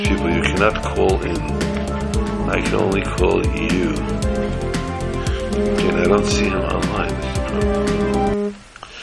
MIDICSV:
0, 0, Header, 1, 6, 480
1, 0, Start_track
1, 0, Key_signature, -1, "minor"
1, 0, Tempo, 521739
1, 46, Time_signature, 4, 2, 24, 8
1, 7670, End_track
2, 0, Start_track
2, 0, Title_t, "Analog polysynth"
2, 0, Program_c, 0, 90
2, 46, Note_on_c, 0, 62, 93
2, 46, Note_on_c, 0, 65, 85
2, 46, Note_on_c, 0, 69, 99
2, 1697, Note_off_c, 0, 62, 0
2, 1697, Note_off_c, 0, 65, 0
2, 1697, Note_off_c, 0, 69, 0
2, 1726, Note_on_c, 0, 62, 88
2, 1726, Note_on_c, 0, 65, 81
2, 1726, Note_on_c, 0, 69, 98
2, 1856, Note_off_c, 0, 62, 0
2, 1856, Note_off_c, 0, 65, 0
2, 1856, Note_off_c, 0, 69, 0
2, 1966, Note_on_c, 0, 61, 90
2, 1966, Note_on_c, 0, 64, 81
2, 1966, Note_on_c, 0, 69, 97
2, 3617, Note_off_c, 0, 61, 0
2, 3617, Note_off_c, 0, 64, 0
2, 3617, Note_off_c, 0, 69, 0
2, 3646, Note_on_c, 0, 61, 90
2, 3646, Note_on_c, 0, 64, 80
2, 3646, Note_on_c, 0, 69, 103
2, 3775, Note_off_c, 0, 61, 0
2, 3776, Note_off_c, 0, 64, 0
2, 3776, Note_off_c, 0, 69, 0
2, 3885, Note_on_c, 0, 57, 91
2, 3885, Note_on_c, 0, 72, 102
2, 3886, Note_on_c, 0, 60, 81
2, 3886, Note_on_c, 0, 65, 83
2, 3886, Note_on_c, 0, 67, 87
2, 5537, Note_off_c, 0, 57, 0
2, 5537, Note_off_c, 0, 60, 0
2, 5537, Note_off_c, 0, 65, 0
2, 5537, Note_off_c, 0, 67, 0
2, 5537, Note_off_c, 0, 72, 0
2, 5565, Note_on_c, 0, 57, 88
2, 5565, Note_on_c, 0, 60, 83
2, 5565, Note_on_c, 0, 65, 79
2, 5565, Note_on_c, 0, 67, 81
2, 5565, Note_on_c, 0, 72, 99
2, 5695, Note_off_c, 0, 57, 0
2, 5695, Note_off_c, 0, 60, 0
2, 5695, Note_off_c, 0, 65, 0
2, 5695, Note_off_c, 0, 67, 0
2, 5695, Note_off_c, 0, 72, 0
2, 5805, Note_on_c, 0, 60, 89
2, 5805, Note_on_c, 0, 62, 80
2, 5805, Note_on_c, 0, 64, 82
2, 5805, Note_on_c, 0, 67, 85
2, 5805, Note_on_c, 0, 74, 104
2, 7341, Note_off_c, 0, 62, 0
2, 7341, Note_off_c, 0, 64, 0
2, 7341, Note_off_c, 0, 74, 0
2, 7342, Note_off_c, 0, 60, 0
2, 7342, Note_off_c, 0, 67, 0
2, 7365, Note_on_c, 0, 60, 92
2, 7365, Note_on_c, 0, 62, 83
2, 7365, Note_on_c, 0, 64, 82
2, 7365, Note_on_c, 0, 67, 88
2, 7365, Note_on_c, 0, 72, 102
2, 7457, Note_off_c, 0, 60, 0
2, 7457, Note_off_c, 0, 62, 0
2, 7457, Note_off_c, 0, 64, 0
2, 7457, Note_off_c, 0, 67, 0
2, 7457, Note_off_c, 0, 72, 0
2, 7485, Note_on_c, 0, 60, 105
2, 7485, Note_on_c, 0, 62, 91
2, 7485, Note_on_c, 0, 64, 89
2, 7485, Note_on_c, 0, 67, 94
2, 7485, Note_on_c, 0, 79, 115
2, 7670, Note_off_c, 0, 60, 0
2, 7670, Note_off_c, 0, 62, 0
2, 7670, Note_off_c, 0, 64, 0
2, 7670, Note_off_c, 0, 67, 0
2, 7670, Note_off_c, 0, 79, 0
2, 7670, End_track
3, 0, Start_track
3, 0, Title_t, "Analog synth pad"
3, 0, Program_c, 1, 89
3, 45, Note_on_c, 1, 50, 76
3, 45, Note_on_c, 1, 53, 71
3, 45, Note_on_c, 1, 57, 72
3, 45, Note_on_c, 1, 65, 87
3, 1946, Note_off_c, 1, 50, 0
3, 1946, Note_off_c, 1, 53, 0
3, 1946, Note_off_c, 1, 65, 0
3, 1966, Note_on_c, 1, 49, 74
3, 1966, Note_on_c, 1, 52, 69
3, 1967, Note_on_c, 1, 64, 84
3, 3867, Note_off_c, 1, 49, 0
3, 3867, Note_off_c, 1, 52, 0
3, 3867, Note_off_c, 1, 64, 0
3, 3887, Note_on_c, 1, 48, 74
3, 3887, Note_on_c, 1, 55, 69
3, 3887, Note_on_c, 1, 65, 84
3, 5769, Note_off_c, 1, 57, 0
3, 5787, Note_off_c, 1, 48, 0
3, 5787, Note_off_c, 1, 65, 0
3, 5807, Note_on_c, 1, 50, 74
3, 5807, Note_on_c, 1, 60, 74
3, 5807, Note_on_c, 1, 64, 82
3, 7670, Note_off_c, 1, 50, 0
3, 7670, Note_off_c, 1, 55, 0
3, 7670, Note_off_c, 1, 60, 0
3, 7670, Note_off_c, 1, 64, 0
3, 7670, End_track
4, 0, Start_track
4, 0, Title_t, "Clean electric guitar"
4, 0, Program_c, 2, 27
4, 45, Note_on_c, 2, 50, 96
4, 106, Note_off_c, 2, 50, 0
4, 167, Note_on_c, 2, 50, 72
4, 226, Note_off_c, 2, 50, 0
4, 287, Note_on_c, 2, 50, 90
4, 322, Note_off_c, 2, 50, 0
4, 407, Note_on_c, 2, 50, 93
4, 496, Note_off_c, 2, 50, 0
4, 527, Note_on_c, 2, 62, 78
4, 616, Note_off_c, 2, 62, 0
4, 647, Note_on_c, 2, 57, 101
4, 706, Note_off_c, 2, 57, 0
4, 767, Note_on_c, 2, 53, 75
4, 856, Note_off_c, 2, 53, 0
4, 886, Note_on_c, 2, 57, 71
4, 946, Note_off_c, 2, 57, 0
4, 1006, Note_on_c, 2, 50, 96
4, 1066, Note_off_c, 2, 50, 0
4, 1126, Note_on_c, 2, 50, 70
4, 1186, Note_off_c, 2, 50, 0
4, 1245, Note_on_c, 2, 50, 95
4, 1281, Note_off_c, 2, 50, 0
4, 1366, Note_on_c, 2, 50, 96
4, 1456, Note_off_c, 2, 50, 0
4, 1486, Note_on_c, 2, 62, 74
4, 1576, Note_off_c, 2, 62, 0
4, 1605, Note_on_c, 2, 57, 96
4, 1665, Note_off_c, 2, 57, 0
4, 1725, Note_on_c, 2, 53, 74
4, 1816, Note_off_c, 2, 53, 0
4, 1845, Note_on_c, 2, 57, 72
4, 1905, Note_off_c, 2, 57, 0
4, 1965, Note_on_c, 2, 45, 97
4, 2025, Note_off_c, 2, 45, 0
4, 2085, Note_on_c, 2, 45, 73
4, 2145, Note_off_c, 2, 45, 0
4, 2206, Note_on_c, 2, 45, 94
4, 2242, Note_off_c, 2, 45, 0
4, 2326, Note_on_c, 2, 45, 99
4, 2416, Note_off_c, 2, 45, 0
4, 2446, Note_on_c, 2, 57, 78
4, 2536, Note_off_c, 2, 57, 0
4, 2566, Note_on_c, 2, 52, 99
4, 2626, Note_off_c, 2, 52, 0
4, 2686, Note_on_c, 2, 49, 73
4, 2776, Note_off_c, 2, 49, 0
4, 2806, Note_on_c, 2, 52, 70
4, 2866, Note_off_c, 2, 52, 0
4, 2925, Note_on_c, 2, 45, 92
4, 2985, Note_off_c, 2, 45, 0
4, 3045, Note_on_c, 2, 45, 74
4, 3106, Note_off_c, 2, 45, 0
4, 3165, Note_on_c, 2, 45, 96
4, 3202, Note_off_c, 2, 45, 0
4, 3286, Note_on_c, 2, 45, 100
4, 3376, Note_off_c, 2, 45, 0
4, 3406, Note_on_c, 2, 57, 72
4, 3496, Note_off_c, 2, 57, 0
4, 3525, Note_on_c, 2, 52, 98
4, 3586, Note_off_c, 2, 52, 0
4, 3645, Note_on_c, 2, 49, 73
4, 3735, Note_off_c, 2, 49, 0
4, 3765, Note_on_c, 2, 52, 74
4, 3826, Note_off_c, 2, 52, 0
4, 3885, Note_on_c, 2, 53, 93
4, 3945, Note_off_c, 2, 53, 0
4, 4005, Note_on_c, 2, 53, 70
4, 4065, Note_off_c, 2, 53, 0
4, 4125, Note_on_c, 2, 53, 93
4, 4162, Note_off_c, 2, 53, 0
4, 4247, Note_on_c, 2, 53, 98
4, 4336, Note_off_c, 2, 53, 0
4, 4366, Note_on_c, 2, 65, 85
4, 4456, Note_off_c, 2, 65, 0
4, 4486, Note_on_c, 2, 60, 100
4, 4546, Note_off_c, 2, 60, 0
4, 4606, Note_on_c, 2, 57, 74
4, 4696, Note_off_c, 2, 57, 0
4, 4726, Note_on_c, 2, 60, 72
4, 4786, Note_off_c, 2, 60, 0
4, 4846, Note_on_c, 2, 53, 95
4, 4906, Note_off_c, 2, 53, 0
4, 4966, Note_on_c, 2, 53, 74
4, 5026, Note_off_c, 2, 53, 0
4, 5085, Note_on_c, 2, 53, 100
4, 5121, Note_off_c, 2, 53, 0
4, 5205, Note_on_c, 2, 53, 97
4, 5295, Note_off_c, 2, 53, 0
4, 5325, Note_on_c, 2, 65, 72
4, 5415, Note_off_c, 2, 65, 0
4, 5445, Note_on_c, 2, 60, 93
4, 5505, Note_off_c, 2, 60, 0
4, 5564, Note_on_c, 2, 57, 73
4, 5655, Note_off_c, 2, 57, 0
4, 5684, Note_on_c, 2, 60, 78
4, 5745, Note_off_c, 2, 60, 0
4, 5803, Note_on_c, 2, 48, 98
4, 5865, Note_off_c, 2, 48, 0
4, 5924, Note_on_c, 2, 48, 68
4, 5985, Note_off_c, 2, 48, 0
4, 6045, Note_on_c, 2, 48, 88
4, 6081, Note_off_c, 2, 48, 0
4, 6166, Note_on_c, 2, 48, 97
4, 6256, Note_off_c, 2, 48, 0
4, 6286, Note_on_c, 2, 60, 79
4, 6376, Note_off_c, 2, 60, 0
4, 6406, Note_on_c, 2, 55, 98
4, 6466, Note_off_c, 2, 55, 0
4, 6526, Note_on_c, 2, 52, 74
4, 6616, Note_off_c, 2, 52, 0
4, 6646, Note_on_c, 2, 55, 73
4, 6706, Note_off_c, 2, 55, 0
4, 6766, Note_on_c, 2, 48, 96
4, 6826, Note_off_c, 2, 48, 0
4, 6887, Note_on_c, 2, 48, 70
4, 6946, Note_off_c, 2, 48, 0
4, 7006, Note_on_c, 2, 48, 93
4, 7042, Note_off_c, 2, 48, 0
4, 7126, Note_on_c, 2, 48, 99
4, 7216, Note_off_c, 2, 48, 0
4, 7245, Note_on_c, 2, 60, 75
4, 7336, Note_off_c, 2, 60, 0
4, 7366, Note_on_c, 2, 55, 91
4, 7426, Note_off_c, 2, 55, 0
4, 7487, Note_on_c, 2, 52, 71
4, 7576, Note_off_c, 2, 52, 0
4, 7606, Note_on_c, 2, 55, 69
4, 7666, Note_off_c, 2, 55, 0
4, 7670, End_track
5, 0, Start_track
5, 0, Title_t, "Analog synth bass"
5, 0, Program_c, 3, 38
5, 45, Note_on_c, 3, 38, 96
5, 144, Note_off_c, 3, 38, 0
5, 165, Note_on_c, 3, 38, 75
5, 264, Note_off_c, 3, 38, 0
5, 284, Note_on_c, 3, 38, 94
5, 384, Note_off_c, 3, 38, 0
5, 405, Note_on_c, 3, 38, 80
5, 504, Note_off_c, 3, 38, 0
5, 524, Note_on_c, 3, 38, 102
5, 624, Note_off_c, 3, 38, 0
5, 644, Note_on_c, 3, 26, 77
5, 744, Note_off_c, 3, 26, 0
5, 765, Note_on_c, 3, 38, 90
5, 864, Note_off_c, 3, 38, 0
5, 885, Note_on_c, 3, 38, 82
5, 984, Note_off_c, 3, 38, 0
5, 1005, Note_on_c, 3, 38, 96
5, 1104, Note_off_c, 3, 38, 0
5, 1125, Note_on_c, 3, 38, 77
5, 1224, Note_off_c, 3, 38, 0
5, 1245, Note_on_c, 3, 33, 93
5, 1344, Note_off_c, 3, 33, 0
5, 1364, Note_on_c, 3, 38, 80
5, 1464, Note_off_c, 3, 38, 0
5, 1485, Note_on_c, 3, 38, 98
5, 1584, Note_off_c, 3, 38, 0
5, 1605, Note_on_c, 3, 38, 73
5, 1704, Note_off_c, 3, 38, 0
5, 1725, Note_on_c, 3, 38, 93
5, 1824, Note_off_c, 3, 38, 0
5, 1845, Note_on_c, 3, 38, 78
5, 1944, Note_off_c, 3, 38, 0
5, 1966, Note_on_c, 3, 33, 96
5, 2064, Note_off_c, 3, 33, 0
5, 2086, Note_on_c, 3, 33, 72
5, 2184, Note_off_c, 3, 33, 0
5, 2206, Note_on_c, 3, 33, 102
5, 2304, Note_off_c, 3, 33, 0
5, 2326, Note_on_c, 3, 33, 84
5, 2424, Note_off_c, 3, 33, 0
5, 2445, Note_on_c, 3, 33, 105
5, 2544, Note_off_c, 3, 33, 0
5, 2566, Note_on_c, 3, 45, 71
5, 2664, Note_off_c, 3, 45, 0
5, 2687, Note_on_c, 3, 33, 90
5, 2785, Note_off_c, 3, 33, 0
5, 2806, Note_on_c, 3, 33, 79
5, 2904, Note_off_c, 3, 33, 0
5, 2925, Note_on_c, 3, 33, 99
5, 3024, Note_off_c, 3, 33, 0
5, 3046, Note_on_c, 3, 33, 75
5, 3145, Note_off_c, 3, 33, 0
5, 3166, Note_on_c, 3, 40, 85
5, 3264, Note_off_c, 3, 40, 0
5, 3286, Note_on_c, 3, 33, 81
5, 3384, Note_off_c, 3, 33, 0
5, 3406, Note_on_c, 3, 33, 105
5, 3504, Note_off_c, 3, 33, 0
5, 3526, Note_on_c, 3, 33, 74
5, 3624, Note_off_c, 3, 33, 0
5, 3646, Note_on_c, 3, 33, 95
5, 3744, Note_off_c, 3, 33, 0
5, 3765, Note_on_c, 3, 33, 79
5, 3864, Note_off_c, 3, 33, 0
5, 3886, Note_on_c, 3, 29, 94
5, 3984, Note_off_c, 3, 29, 0
5, 4005, Note_on_c, 3, 29, 71
5, 4104, Note_off_c, 3, 29, 0
5, 4125, Note_on_c, 3, 29, 103
5, 4224, Note_off_c, 3, 29, 0
5, 4245, Note_on_c, 3, 29, 80
5, 4344, Note_off_c, 3, 29, 0
5, 4365, Note_on_c, 3, 29, 105
5, 4464, Note_off_c, 3, 29, 0
5, 4486, Note_on_c, 3, 41, 73
5, 4584, Note_off_c, 3, 41, 0
5, 4605, Note_on_c, 3, 29, 92
5, 4704, Note_off_c, 3, 29, 0
5, 4724, Note_on_c, 3, 29, 83
5, 4824, Note_off_c, 3, 29, 0
5, 4845, Note_on_c, 3, 29, 96
5, 4944, Note_off_c, 3, 29, 0
5, 4965, Note_on_c, 3, 29, 79
5, 5064, Note_off_c, 3, 29, 0
5, 5085, Note_on_c, 3, 36, 90
5, 5184, Note_off_c, 3, 36, 0
5, 5205, Note_on_c, 3, 29, 81
5, 5304, Note_off_c, 3, 29, 0
5, 5325, Note_on_c, 3, 29, 103
5, 5424, Note_off_c, 3, 29, 0
5, 5445, Note_on_c, 3, 29, 72
5, 5544, Note_off_c, 3, 29, 0
5, 5565, Note_on_c, 3, 29, 96
5, 5664, Note_off_c, 3, 29, 0
5, 5684, Note_on_c, 3, 29, 80
5, 5784, Note_off_c, 3, 29, 0
5, 5805, Note_on_c, 3, 36, 101
5, 5904, Note_off_c, 3, 36, 0
5, 5924, Note_on_c, 3, 36, 77
5, 6023, Note_off_c, 3, 36, 0
5, 6044, Note_on_c, 3, 36, 99
5, 6144, Note_off_c, 3, 36, 0
5, 6164, Note_on_c, 3, 36, 81
5, 6264, Note_off_c, 3, 36, 0
5, 6285, Note_on_c, 3, 36, 105
5, 6384, Note_off_c, 3, 36, 0
5, 6405, Note_on_c, 3, 31, 78
5, 6504, Note_off_c, 3, 31, 0
5, 6524, Note_on_c, 3, 36, 88
5, 6624, Note_off_c, 3, 36, 0
5, 6645, Note_on_c, 3, 36, 75
5, 6744, Note_off_c, 3, 36, 0
5, 6765, Note_on_c, 3, 36, 102
5, 6864, Note_off_c, 3, 36, 0
5, 6886, Note_on_c, 3, 36, 77
5, 6984, Note_off_c, 3, 36, 0
5, 7005, Note_on_c, 3, 31, 89
5, 7104, Note_off_c, 3, 31, 0
5, 7126, Note_on_c, 3, 36, 83
5, 7224, Note_off_c, 3, 36, 0
5, 7246, Note_on_c, 3, 31, 97
5, 7344, Note_off_c, 3, 31, 0
5, 7365, Note_on_c, 3, 36, 73
5, 7464, Note_off_c, 3, 36, 0
5, 7486, Note_on_c, 3, 36, 97
5, 7584, Note_off_c, 3, 36, 0
5, 7606, Note_on_c, 3, 31, 80
5, 7670, Note_off_c, 3, 31, 0
5, 7670, End_track
6, 0, Start_track
6, 0, Title_t, "Drums"
6, 45, Note_on_c, 9, 36, 110
6, 46, Note_on_c, 9, 42, 96
6, 137, Note_off_c, 9, 36, 0
6, 138, Note_off_c, 9, 42, 0
6, 166, Note_on_c, 9, 42, 39
6, 258, Note_off_c, 9, 42, 0
6, 406, Note_on_c, 9, 42, 38
6, 498, Note_off_c, 9, 42, 0
6, 526, Note_on_c, 9, 38, 116
6, 526, Note_on_c, 9, 42, 94
6, 618, Note_off_c, 9, 38, 0
6, 618, Note_off_c, 9, 42, 0
6, 646, Note_on_c, 9, 42, 39
6, 738, Note_off_c, 9, 42, 0
6, 766, Note_on_c, 9, 42, 61
6, 858, Note_off_c, 9, 42, 0
6, 886, Note_on_c, 9, 42, 40
6, 978, Note_off_c, 9, 42, 0
6, 1005, Note_on_c, 9, 36, 115
6, 1006, Note_on_c, 9, 42, 93
6, 1097, Note_off_c, 9, 36, 0
6, 1098, Note_off_c, 9, 42, 0
6, 1126, Note_on_c, 9, 42, 37
6, 1218, Note_off_c, 9, 42, 0
6, 1246, Note_on_c, 9, 42, 64
6, 1338, Note_off_c, 9, 42, 0
6, 1366, Note_on_c, 9, 42, 36
6, 1458, Note_off_c, 9, 42, 0
6, 1485, Note_on_c, 9, 38, 119
6, 1485, Note_on_c, 9, 42, 96
6, 1577, Note_off_c, 9, 38, 0
6, 1577, Note_off_c, 9, 42, 0
6, 1606, Note_on_c, 9, 42, 40
6, 1698, Note_off_c, 9, 42, 0
6, 1725, Note_on_c, 9, 42, 67
6, 1817, Note_off_c, 9, 42, 0
6, 1846, Note_on_c, 9, 42, 39
6, 1938, Note_off_c, 9, 42, 0
6, 1966, Note_on_c, 9, 36, 119
6, 1966, Note_on_c, 9, 42, 97
6, 2058, Note_off_c, 9, 36, 0
6, 2058, Note_off_c, 9, 42, 0
6, 2086, Note_on_c, 9, 38, 36
6, 2086, Note_on_c, 9, 42, 39
6, 2178, Note_off_c, 9, 38, 0
6, 2178, Note_off_c, 9, 42, 0
6, 2326, Note_on_c, 9, 42, 39
6, 2418, Note_off_c, 9, 42, 0
6, 2446, Note_on_c, 9, 38, 115
6, 2446, Note_on_c, 9, 42, 92
6, 2538, Note_off_c, 9, 38, 0
6, 2538, Note_off_c, 9, 42, 0
6, 2567, Note_on_c, 9, 42, 41
6, 2659, Note_off_c, 9, 42, 0
6, 2686, Note_on_c, 9, 42, 67
6, 2778, Note_off_c, 9, 42, 0
6, 2807, Note_on_c, 9, 42, 40
6, 2899, Note_off_c, 9, 42, 0
6, 2926, Note_on_c, 9, 36, 112
6, 2926, Note_on_c, 9, 42, 92
6, 3018, Note_off_c, 9, 36, 0
6, 3018, Note_off_c, 9, 42, 0
6, 3046, Note_on_c, 9, 42, 37
6, 3138, Note_off_c, 9, 42, 0
6, 3166, Note_on_c, 9, 36, 101
6, 3166, Note_on_c, 9, 42, 63
6, 3258, Note_off_c, 9, 36, 0
6, 3258, Note_off_c, 9, 42, 0
6, 3286, Note_on_c, 9, 42, 38
6, 3378, Note_off_c, 9, 42, 0
6, 3405, Note_on_c, 9, 38, 117
6, 3405, Note_on_c, 9, 42, 94
6, 3497, Note_off_c, 9, 38, 0
6, 3497, Note_off_c, 9, 42, 0
6, 3526, Note_on_c, 9, 42, 41
6, 3618, Note_off_c, 9, 42, 0
6, 3646, Note_on_c, 9, 42, 69
6, 3738, Note_off_c, 9, 42, 0
6, 3766, Note_on_c, 9, 42, 40
6, 3858, Note_off_c, 9, 42, 0
6, 3886, Note_on_c, 9, 36, 116
6, 3886, Note_on_c, 9, 42, 98
6, 3978, Note_off_c, 9, 36, 0
6, 3978, Note_off_c, 9, 42, 0
6, 4006, Note_on_c, 9, 42, 39
6, 4098, Note_off_c, 9, 42, 0
6, 4246, Note_on_c, 9, 42, 37
6, 4338, Note_off_c, 9, 42, 0
6, 4365, Note_on_c, 9, 38, 124
6, 4365, Note_on_c, 9, 42, 92
6, 4457, Note_off_c, 9, 38, 0
6, 4457, Note_off_c, 9, 42, 0
6, 4486, Note_on_c, 9, 42, 39
6, 4578, Note_off_c, 9, 42, 0
6, 4605, Note_on_c, 9, 42, 61
6, 4697, Note_off_c, 9, 42, 0
6, 4726, Note_on_c, 9, 42, 39
6, 4818, Note_off_c, 9, 42, 0
6, 4845, Note_on_c, 9, 36, 126
6, 4845, Note_on_c, 9, 42, 97
6, 4937, Note_off_c, 9, 36, 0
6, 4937, Note_off_c, 9, 42, 0
6, 4966, Note_on_c, 9, 42, 39
6, 5058, Note_off_c, 9, 42, 0
6, 5085, Note_on_c, 9, 42, 64
6, 5177, Note_off_c, 9, 42, 0
6, 5205, Note_on_c, 9, 42, 38
6, 5297, Note_off_c, 9, 42, 0
6, 5325, Note_on_c, 9, 38, 123
6, 5325, Note_on_c, 9, 42, 93
6, 5417, Note_off_c, 9, 38, 0
6, 5417, Note_off_c, 9, 42, 0
6, 5445, Note_on_c, 9, 42, 39
6, 5537, Note_off_c, 9, 42, 0
6, 5565, Note_on_c, 9, 42, 70
6, 5657, Note_off_c, 9, 42, 0
6, 5686, Note_on_c, 9, 42, 39
6, 5778, Note_off_c, 9, 42, 0
6, 5805, Note_on_c, 9, 36, 121
6, 5805, Note_on_c, 9, 42, 93
6, 5897, Note_off_c, 9, 36, 0
6, 5897, Note_off_c, 9, 42, 0
6, 5925, Note_on_c, 9, 38, 36
6, 5925, Note_on_c, 9, 42, 38
6, 6017, Note_off_c, 9, 38, 0
6, 6017, Note_off_c, 9, 42, 0
6, 6165, Note_on_c, 9, 42, 38
6, 6257, Note_off_c, 9, 42, 0
6, 6285, Note_on_c, 9, 38, 121
6, 6285, Note_on_c, 9, 42, 91
6, 6377, Note_off_c, 9, 38, 0
6, 6377, Note_off_c, 9, 42, 0
6, 6406, Note_on_c, 9, 42, 40
6, 6498, Note_off_c, 9, 42, 0
6, 6525, Note_on_c, 9, 42, 63
6, 6617, Note_off_c, 9, 42, 0
6, 6645, Note_on_c, 9, 42, 39
6, 6737, Note_off_c, 9, 42, 0
6, 6765, Note_on_c, 9, 36, 116
6, 6765, Note_on_c, 9, 42, 89
6, 6857, Note_off_c, 9, 36, 0
6, 6857, Note_off_c, 9, 42, 0
6, 6886, Note_on_c, 9, 42, 37
6, 6978, Note_off_c, 9, 42, 0
6, 7005, Note_on_c, 9, 36, 103
6, 7006, Note_on_c, 9, 42, 58
6, 7097, Note_off_c, 9, 36, 0
6, 7098, Note_off_c, 9, 42, 0
6, 7127, Note_on_c, 9, 42, 35
6, 7219, Note_off_c, 9, 42, 0
6, 7246, Note_on_c, 9, 38, 120
6, 7246, Note_on_c, 9, 42, 88
6, 7338, Note_off_c, 9, 38, 0
6, 7338, Note_off_c, 9, 42, 0
6, 7366, Note_on_c, 9, 42, 37
6, 7458, Note_off_c, 9, 42, 0
6, 7486, Note_on_c, 9, 42, 62
6, 7578, Note_off_c, 9, 42, 0
6, 7606, Note_on_c, 9, 42, 37
6, 7670, Note_off_c, 9, 42, 0
6, 7670, End_track
0, 0, End_of_file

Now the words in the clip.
people you cannot call in. I can only call you. Okay, I don't see him online. That's the problem.